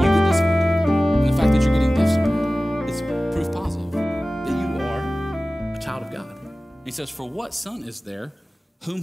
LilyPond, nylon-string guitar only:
\new Staff \with { instrumentName = "Nylon-string guitar" } { \time 4/4 \key f \major \tempo 4 = 108 << { <a d' g'>4. <a d' g'>4 <a d' g'>4 <f a d'>8~ | <f a d'>4. <f d'>4. <f a d'>4 | <g c' f'>8 r8 <g c' f'>4 r8 <g c' f'>4 <f bes d'>8~ | <f bes d'>4 <f bes d'>4 r8 <f bes d'>4 <f bes d'>8 | } \\ { f2 c2 | bes,2 f,2 | d2 a,2 | c2 g,2 | } >> }